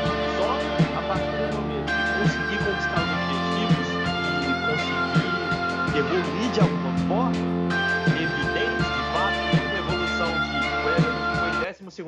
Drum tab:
HH |x-xxx-x-x-xxx-x-|x-xxx-xxx-x-x-xx|x-xxx-x-x-xxx-x-|x-xxx-xxx-x-x-xx|
SD |----o-------o---|----o-------o---|----o-------oo--|----o-------o---|
BD |o-----o-------o-|o-----o-------o-|o-----o-------o-|o-----o-------o-|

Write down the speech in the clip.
Só a partir do momento que conseguir conquistar os objetivos e conseguir evoluir de alguma forma, evidente de fato e não uma evolução de o Everton ficou em 12